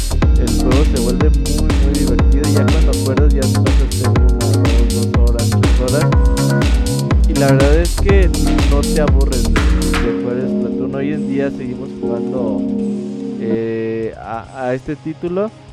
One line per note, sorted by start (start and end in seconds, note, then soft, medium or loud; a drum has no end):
0.10 0.20 D#1 loud
0.10 closed hi-hat medium
0.22 0.43 D#2 loud
0.22 0.56 F#3 medium
0.22 0.56 A#3 medium
0.22 0.57 C#4 medium
0.22 0.57 D#4 medium
0.22 0.57 A#4 medium
0.22 kick loud
0.36 closed hi-hat soft
0.47 0.73 D#1 loud
0.47 open hi-hat loud
0.59 1.67 F#3 medium
0.59 1.67 A#3 medium
0.59 1.67 C#4 medium
0.59 1.67 D#4 medium
0.59 1.67 A#4 medium
0.59 closed hi-hat medium
0.71 0.98 D#2 medium
0.71 kick loud
0.71 snare loud
0.85 closed hi-hat medium
0.96 1.17 D#1 loud
0.96 open hi-hat loud
1.09 closed hi-hat medium
1.21 1.31 D#2 medium
1.21 kick loud
1.33 1.43 D#1 soft
1.33 closed hi-hat soft
1.45 1.56 D#1 medium
1.45 open hi-hat loud
1.58 1.71 D#1 medium
1.58 closed hi-hat medium
1.69 1.90 D#2 loud
1.69 2.16 F#3 medium
1.69 2.16 A#3 medium
1.69 2.16 C#4 medium
1.69 2.16 D#4 medium
1.69 2.16 A#4 medium
1.69 kick loud
1.69 snare loud
1.83 closed hi-hat soft
1.94 2.05 D#1 medium
1.94 open hi-hat loud
2.07 2.17 D#1 medium
2.07 closed hi-hat medium
2.19 2.39 G#1 loud
2.19 2.53 G#3 medium
2.19 2.53 B3 medium
2.19 2.53 C#4 medium
2.19 2.54 F#4 medium
2.19 2.54 A#4 medium
2.19 kick loud
2.32 closed hi-hat soft
2.43 2.69 G#2 loud
2.43 open hi-hat loud
2.55 4.12 G#3 medium
2.55 4.13 B3 medium
2.55 4.13 C#4 medium
2.55 4.13 F#4 medium
2.55 4.13 A#4 medium
2.55 closed hi-hat medium
2.68 2.94 G#1 medium
2.68 kick loud
2.68 snare loud
2.81 closed hi-hat medium
2.92 3.13 G#2 loud
2.92 open hi-hat loud
3.06 closed hi-hat medium
3.17 3.28 G#1 medium
3.17 kick loud
3.30 closed hi-hat soft
3.42 3.53 G#2 medium
3.42 open hi-hat loud
3.54 3.64 G#2 medium
3.54 closed hi-hat medium
3.66 3.93 G#1 medium
3.66 kick loud
3.66 snare loud
3.80 closed hi-hat soft
3.91 4.02 G#2 medium
3.91 open hi-hat loud
4.04 4.14 G#2 loud
4.04 closed hi-hat medium
4.15 4.36 G#1 loud
4.15 4.50 G#3 medium
4.15 4.50 B3 medium
4.15 4.50 C#4 medium
4.15 4.50 F#4 medium
4.15 4.50 A#4 medium
4.15 kick loud
4.29 closed hi-hat soft
4.40 4.67 G#2 loud
4.40 open hi-hat loud
4.53 5.60 G#3 medium
4.53 5.61 B3 medium
4.53 5.61 C#4 medium
4.53 5.61 F#4 medium
4.53 5.61 A#4 medium
4.53 closed hi-hat medium
4.65 4.91 G#1 medium
4.65 kick loud
4.65 snare loud
4.78 closed hi-hat medium
4.90 5.10 G#2 loud
4.90 open hi-hat loud
5.03 closed hi-hat medium
5.14 5.25 G#1 medium
5.14 kick loud
5.27 5.37 G#2 soft
5.27 closed hi-hat medium
5.39 5.49 G#2 medium
5.39 open hi-hat loud
5.52 5.61 G#2 medium
5.52 closed hi-hat medium
5.63 5.90 G#1 medium
5.63 6.09 G#3 medium
5.63 6.10 B3 medium
5.63 6.10 C#4 medium
5.63 6.10 F4 medium
5.63 6.10 B4 medium
5.63 kick loud
5.63 snare loud
5.76 closed hi-hat soft
5.88 5.99 C#3 medium
5.88 open hi-hat loud
6.01 6.11 C#3 loud
6.01 closed hi-hat medium
6.12 6.33 C#2 loud
6.12 6.46 G#3 medium
6.12 6.47 B3 medium
6.12 6.47 C#4 medium
6.12 6.47 F4 medium
6.12 6.47 B4 loud
6.12 kick loud
6.25 closed hi-hat soft
6.37 6.63 C#3 loud
6.37 open hi-hat loud
6.49 7.83 G#3 medium
6.49 7.83 B3 medium
6.49 7.83 C#4 medium
6.49 7.83 F4 medium
6.49 7.84 B4 medium
6.49 closed hi-hat medium
6.62 6.88 C#2 medium
6.62 kick loud
6.62 snare loud
6.74 closed hi-hat medium
6.86 7.07 C#3 loud
6.86 open hi-hat loud
6.99 closed hi-hat medium
7.11 7.21 C#2 medium
7.11 kick loud
7.24 closed hi-hat medium
7.36 7.46 C#3 medium
7.36 open hi-hat loud
7.49 7.58 C#3 medium
7.49 closed hi-hat medium
7.60 7.86 C#2 medium
7.60 kick loud
7.60 snare loud
7.73 closed hi-hat soft
7.85 7.95 D#1 medium
7.85 open hi-hat loud
7.98 8.07 D#1 loud
7.98 closed hi-hat medium
8.09 8.30 D#2 loud
8.09 8.43 F#3 medium
8.09 8.43 A#3 medium
8.09 8.43 C#4 medium
8.09 8.44 D#4 medium
8.09 8.44 A#4 medium
8.09 kick loud
8.23 closed hi-hat soft
8.34 8.60 D#1 loud
8.34 open hi-hat loud
8.45 9.53 F#3 medium
8.45 9.54 A#3 medium
8.45 9.54 C#4 medium
8.45 9.54 D#4 medium
8.45 9.54 A#4 medium
8.45 snare soft
8.45 closed hi-hat medium
8.58 8.85 D#2 medium
8.58 kick loud
8.58 snare loud
8.72 closed hi-hat medium
8.83 9.04 D#1 loud
8.83 open hi-hat loud
8.96 closed hi-hat medium
9.07 9.18 D#2 medium
9.07 kick loud
9.21 9.30 D#1 soft
9.21 closed hi-hat medium
9.32 9.43 D#1 medium
9.32 open hi-hat loud
9.45 9.58 D#1 medium
9.45 closed hi-hat medium
9.56 9.77 D#2 medium
9.56 10.03 F#3 medium
9.56 10.03 A#3 medium
9.56 10.03 C#4 medium
9.56 10.03 D#4 medium
9.56 10.03 A#4 medium
9.56 kick loud
9.56 snare loud
9.56 clap loud
9.70 closed hi-hat soft
9.81 9.92 D#1 medium
9.81 open hi-hat loud
9.94 10.04 D#1 medium
9.94 clap medium
9.94 closed hi-hat medium
10.05 10.40 G#3 medium
10.05 10.40 B3 medium
10.05 10.40 C#4 medium
10.05 10.40 F#4 medium
10.05 10.40 A#4 medium
10.42 11.99 G#3 medium
10.42 12.00 B3 medium
10.42 12.00 C#4 medium
10.42 12.00 F#4 medium
10.42 12.00 A#4 medium
12.02 12.37 G#3 medium
12.02 12.37 B3 medium
12.02 12.37 C#4 medium
12.02 12.37 F#4 medium
12.02 12.37 A#4 medium
12.39 13.47 G#3 medium
12.39 13.47 B3 medium
12.39 13.47 C#4 medium
12.39 13.48 F#4 medium
12.39 13.48 A#4 medium
13.50 13.55 G#3 medium
13.50 13.55 B3 medium
13.50 13.55 C#4 medium
13.50 13.55 F4 medium
13.50 13.55 B4 medium